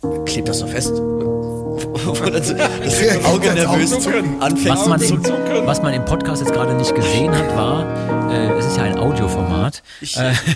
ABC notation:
X:1
M:4/4
L:1/16
Q:1/4=74
K:Ebm
V:1 name="Steel-string acoustic guitar"
z16 | z16 | E, B, E G B, G B, E E, B, E G B, G B, E |]
V:2 name="Upright piano"
z16 | z8 z2 [Ec]6 | [EB]2 [DB]2 [EA]4 [EB]2 [DB]4 z2 |]
V:3 name="Upright piano" clef=bass
E,,2 B,,2 B,2 B,,2 E,2 B,,2 G,2 B,,2 | F,,2 D,2 D2 D,2 F,2 D,2 A,2 D,2 | [E,G,B,]6 z2 [E,G,B,]2 z6 |]
V:4 name="Ambient pad" clef=bass
z16 | z16 | [E,,B,,G,]16 |]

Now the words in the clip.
klebt das so fest. Wo dann so das Auge ganz nervös aufzucken. anfängt Was man, im, zucken. was man im Podcast jetzt gerade nicht gesehen hat, war, äh, es ist ja ein Audioformat, Ich, äh,